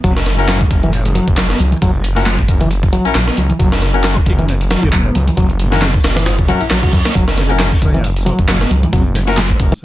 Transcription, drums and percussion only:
0.04 kick loud
0.04 closed hi-hat soft
0.04 closed hi-hat medium
0.17 snare medium
0.26 snare soft
0.26 closed hi-hat medium
0.39 closed hi-hat soft
0.49 snare loud
0.49 clap loud
0.49 closed hi-hat medium
0.49 closed hi-hat soft
0.61 kick loud
0.71 kick loud
0.71 closed hi-hat medium
0.83 closed hi-hat soft
0.93 closed hi-hat soft
0.93 closed hi-hat loud
1.05 closed hi-hat soft
1.15 closed hi-hat medium
1.28 kick medium
1.28 closed hi-hat soft
1.37 snare loud
1.37 clap loud
1.37 closed hi-hat soft
1.37 closed hi-hat medium
1.50 snare medium
1.60 closed hi-hat medium
1.72 closed hi-hat soft
1.82 kick loud
1.82 closed hi-hat soft
1.82 closed hi-hat medium
2.04 closed hi-hat medium
2.16 snare soft
2.16 closed hi-hat soft
2.26 snare loud
2.26 clap loud
2.26 closed hi-hat medium
2.26 closed hi-hat soft
2.39 kick loud
2.48 kick loud
2.48 closed hi-hat medium
2.61 closed hi-hat soft
2.71 closed hi-hat soft
2.71 closed hi-hat medium
2.83 kick loud
2.83 closed hi-hat soft
2.93 closed hi-hat medium
3.05 closed hi-hat soft
3.15 snare loud
3.15 clap loud
3.15 closed hi-hat medium
3.15 closed hi-hat soft
3.28 snare medium
3.37 closed hi-hat medium
3.50 closed hi-hat soft
3.60 kick loud
3.60 closed hi-hat soft
3.60 closed hi-hat medium
3.72 snare medium
3.82 snare soft
3.82 closed hi-hat medium
3.94 closed hi-hat soft
4.04 snare loud
4.04 clap loud
4.04 closed hi-hat soft
4.04 closed hi-hat medium
4.17 kick loud
4.26 kick loud
4.26 closed hi-hat medium
4.39 closed hi-hat soft
4.48 closed hi-hat soft
4.48 closed hi-hat medium
4.61 closed hi-hat soft
4.71 snare loud
4.71 closed hi-hat medium
4.83 kick medium
4.83 closed hi-hat soft
4.93 kick medium
4.93 clap loud
4.93 closed hi-hat soft
4.93 closed hi-hat medium
5.15 closed hi-hat medium
5.28 closed hi-hat soft
5.37 kick loud
5.37 closed hi-hat soft
5.37 closed hi-hat medium
5.50 closed hi-hat soft
5.59 closed hi-hat medium
5.72 snare soft
5.72 closed hi-hat soft
5.82 snare loud
5.82 clap loud
5.82 closed hi-hat soft
5.82 closed hi-hat medium
5.94 kick loud
5.94 closed hi-hat soft
6.04 snare loud
6.04 closed hi-hat medium
6.16 snare loud
6.16 closed hi-hat soft
6.16 closed hi-hat medium
6.26 snare loud
6.26 closed hi-hat soft
6.26 closed hi-hat medium
6.39 kick medium
6.39 closed hi-hat soft
6.48 closed hi-hat medium
6.61 closed hi-hat soft
6.71 snare loud
6.71 clap loud
6.71 closed hi-hat medium
6.71 closed hi-hat soft
6.83 kick medium
6.83 closed hi-hat soft
6.93 kick medium
6.93 closed hi-hat medium
7.05 snare loud
7.05 closed hi-hat soft
7.05 closed hi-hat medium
7.15 kick loud
7.15 closed hi-hat soft
7.15 closed hi-hat medium
7.28 snare medium
7.37 snare soft
7.37 closed hi-hat medium
7.50 closed hi-hat soft
7.59 snare loud
7.59 clap loud
7.59 closed hi-hat soft
7.59 closed hi-hat medium
7.72 kick loud
7.82 kick medium
7.82 closed hi-hat medium
7.94 closed hi-hat soft
8.04 closed hi-hat medium
8.04 closed hi-hat soft
8.16 closed hi-hat soft
8.26 closed hi-hat medium
8.39 kick loud
8.39 closed hi-hat soft
8.48 snare loud
8.48 clap loud
8.48 closed hi-hat medium
8.48 closed hi-hat soft
8.61 snare medium
8.71 closed hi-hat medium
8.83 closed hi-hat soft
8.93 kick loud
8.93 closed hi-hat medium
8.93 closed hi-hat soft
9.15 closed hi-hat medium
9.28 snare soft
9.28 closed hi-hat soft
9.37 snare loud
9.37 clap loud
9.37 closed hi-hat soft
9.37 closed hi-hat medium
9.50 kick loud
9.60 kick loud
9.60 closed hi-hat medium

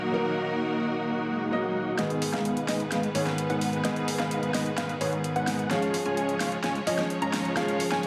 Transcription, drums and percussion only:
1.99 snare soft
1.99 closed hi-hat medium
2.10 closed hi-hat soft
2.22 open hi-hat loud
2.34 snare soft
2.34 closed hi-hat soft
2.45 closed hi-hat medium
2.57 closed hi-hat soft
2.68 snare soft
2.68 open hi-hat medium
2.80 closed hi-hat soft
2.92 snare soft
2.92 closed hi-hat medium
3.03 closed hi-hat soft
3.15 open hi-hat loud
3.27 snare soft
3.27 closed hi-hat soft
3.38 closed hi-hat medium
3.50 closed hi-hat soft
3.61 open hi-hat medium
3.73 closed hi-hat soft
3.85 snare medium
3.85 closed hi-hat medium
3.96 closed hi-hat soft
4.08 open hi-hat loud
4.20 snare soft
4.31 closed hi-hat medium
4.43 closed hi-hat soft
4.54 snare medium
4.54 open hi-hat medium
4.66 closed hi-hat soft
4.78 snare medium
4.78 closed hi-hat medium
4.89 closed hi-hat soft
5.01 open hi-hat loud
5.13 closed hi-hat soft
5.24 closed hi-hat medium
5.36 closed hi-hat soft
5.47 snare medium
5.47 open hi-hat loud
5.59 closed hi-hat soft
5.71 snare medium
5.71 closed hi-hat medium
5.82 closed hi-hat soft
5.94 open hi-hat loud
6.06 closed hi-hat soft
6.17 closed hi-hat medium
6.29 closed hi-hat soft
6.40 snare medium
6.40 open hi-hat medium
6.52 closed hi-hat soft
6.64 snare medium
6.64 closed hi-hat medium
6.75 closed hi-hat soft
6.87 open hi-hat loud
6.99 snare medium
6.99 closed hi-hat soft
7.10 closed hi-hat medium
7.22 closed hi-hat soft
7.33 snare medium
7.33 open hi-hat loud
7.45 closed hi-hat soft
7.57 snare medium
7.57 closed hi-hat medium
7.68 closed hi-hat soft
7.80 open hi-hat loud
7.92 snare medium
7.92 closed hi-hat soft
8.03 closed hi-hat medium

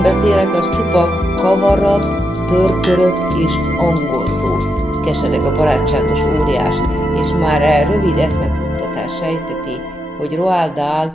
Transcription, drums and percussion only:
0.09 cabasa medium
0.26 cabasa soft
0.41 cabasa soft
0.58 cabasa soft
0.73 cabasa medium
0.90 cabasa soft
1.05 cabasa soft
1.22 kick medium
1.38 cabasa medium
1.55 cabasa soft
1.69 kick loud
1.69 cabasa soft
2.02 cabasa medium
2.18 kick medium
2.18 cabasa soft
2.34 cabasa soft
2.67 cabasa medium
2.84 cabasa soft
2.99 cabasa soft
3.16 cabasa soft
3.31 cabasa medium
3.48 cabasa soft
3.63 cabasa soft
3.96 cabasa medium
4.13 cabasa soft
4.28 cabasa soft
4.46 cabasa soft
4.61 cabasa medium
4.77 kick medium
4.77 cabasa soft
4.93 cabasa soft
5.10 cabasa soft
5.25 cabasa medium
5.42 cabasa soft
5.58 cabasa soft
5.75 cabasa soft
5.88 kick soft
5.88 cabasa medium
6.08 cabasa soft
6.22 cabasa soft
6.38 kick medium
6.38 cabasa soft
6.53 cabasa medium
6.71 cabasa soft
6.85 kick loud
8.14 mid tom medium
8.31 floor tom medium
8.46 kick medium

